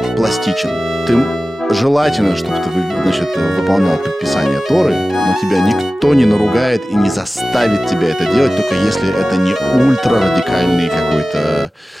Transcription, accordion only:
0.23 B3 D#4 F#4
1.12 B3 E4 G4
1.59 B3 E4 G4
2.49 B3 E4 G#4
2.93 B3 E4 G#4
3.80 A#3 C#4 F#4
4.24 A#3 C#4 F#4
5.13 B3 D#4 F#4
5.57 B3 D#4 F#4
6.46 B3 E4 G#4
6.93 B3 E4 G#4
7.82 B3 E4 F#4
8.28 B3 E4 F#4
9.17 A#3 C#4 F#4
9.61 A#3 C#4 F#4
10.04 B3 E4 F#4
10.46 B3 D#4 F#4
10.90 B3 D#4 F#4

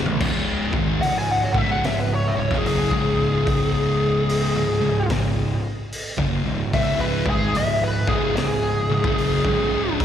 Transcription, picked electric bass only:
0.06 A1
0.21 C#1
0.72 G#1
1.02 C#1
1.55 C#1
1.84 C#1
2.36 C#1
2.51 F#1
2.91 C#1
4.54 C#1
4.82 C#1
5.10 C#1
6.18 F#1
6.44 C#1
6.74 C#1
7.26 G#1
7.55 C#1
8.07 C#1
8.37 C#1
8.90 C#1
9.04 F#1
9.44 C#1

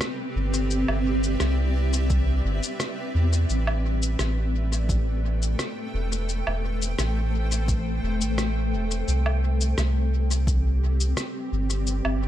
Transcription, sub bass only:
0.36 G1
0.88 G1
1.40 C2
2.45 G1
3.15 E2
3.50 A1
4.19 A1
5.94 E1
6.47 E1
6.99 A1
8.03 E1
8.21 A1
8.73 E1
9.08 C2
9.78 C2
11.52 G1
12.05 G1

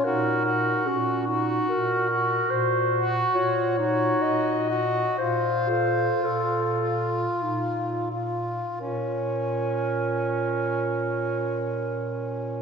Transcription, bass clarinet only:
0.04 A#2
0.86 A#2
1.69 A#2
2.50 A#2
3.34 A#2
4.23 A#2
5.18 A#2
6.23 A#2
7.42 A#2
8.80 A#2

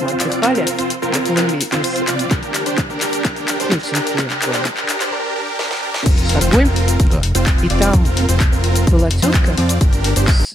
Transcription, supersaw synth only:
Already playing: C4 F4 C5
0.20 C4 F4 D5
0.43 C4 F4 A#4
0.79 C4 F4 C5
1.02 C4 F4 A#4
1.37 C4 F4 A#4
1.72 C4 F4 C5
2.07 C4 F4 D5
2.31 D4 A#4
2.66 D4 G4 C5
2.90 D4 G4 A#4
3.25 D4 G4 A#4
3.60 D4 G4 C5
3.83 D4 G4 A#4
4.19 G4
4.54 D4 G4 C5
5.00 D4 G4 C5
5.12 D4 G4 A#4
5.36 D4 G4 A#4
5.59 D4 G4 A#4
5.83 D4 G4 A#4
6.06 C4 F4 A#4
6.41 C4 F4 C5
6.65 C4 F4 A#4
7.00 C4 A#4
7.35 C4 F4 C5
7.70 C4 F4 D5
7.93 C4 F4 A#4
8.29 C4 F4 C5
8.52 C4 F4 A#4
9.22 C4 F4 C5
9.57 C4 F4 D5
9.81 D4 G4 A#4
10.16 D4 G4 C5
10.40 D4 G4 A#4

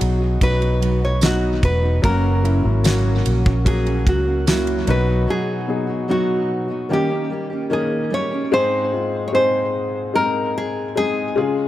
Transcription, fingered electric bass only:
0.02 B1
0.42 B1
1.63 E1
2.04 F#1
2.65 G#1
3.27 A#1
4.07 C#2
4.88 B1

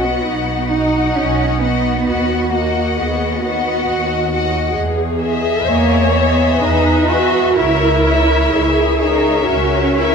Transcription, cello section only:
0.00 B3
0.70 D#4
1.15 C#4
1.60 B3
2.52 A#3
2.99 B3
5.67 A#3
6.13 B3
6.60 D#4
7.08 F#4
7.56 E4
9.01 D#4
9.48 C#4

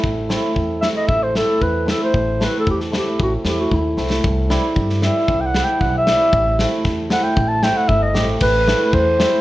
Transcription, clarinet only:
0.81 E5
0.96 D#5
1.07 E5
1.23 C5
1.37 A4
1.62 B4
1.90 A4
2.03 C5
2.44 B4
2.59 A4
2.70 G4
2.97 G4
3.22 F#4
3.47 G4
3.60 F#4
3.74 E4
5.01 E5
5.41 G5
5.46 F#5
5.64 G5
5.80 F#5
5.97 E5
7.12 F#5
7.24 G5
7.48 A5
7.63 G5
7.77 F#5
7.88 E5
8.02 D#5
8.42 B4
8.94 C5

